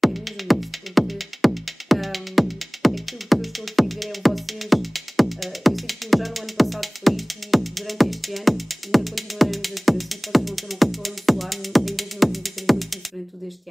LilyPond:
\new DrumStaff \with { instrumentName = "Drums" } \drummode { \time 4/4 \tempo 4 = 128 <hh bd>16 hh16 hh16 hh16 <hh bd>16 hh16 hh16 hh16 <hh bd>16 hh16 hh16 hh16 <hh bd>16 hh16 hh16 hh16 | <hh bd>16 hh16 hh16 hh16 <hh bd>16 hh16 hh16 hh16 <hh bd>16 hh16 hh16 hh16 <hh bd>16 hh16 hh16 hh16 | <hh bd>16 hh16 hh16 hh16 <hh bd>16 hh16 hh16 hh16 <hh bd>16 hh16 hh16 hh16 <hh bd>16 hh16 hh16 hh16 | <hh bd>16 hh16 hh16 hh16 <hh bd>16 hh16 hh16 hh16 <hh bd>16 hh16 hh16 hh16 <hh bd>16 hh16 hh16 hh16 |
<hh bd>16 hh16 hh16 hh16 <hh bd>16 hh16 hh16 hh16 <hh bd>16 hh16 hh16 hh16 <hh bd>16 hh16 hh16 hh16 | <hh bd>16 hh16 hh16 hh16 <hh bd>16 hh16 hh16 hh16 <hh bd>16 hh16 hh16 hh16 <hh bd>16 hh16 hh16 hh16 | <hh bd>16 hh16 hh16 hh16 <hh bd>16 hh16 hh16 hh16 <hh bd>16 hh16 hh16 hh16 <hh bd>16 hh16 hh16 hh16 | }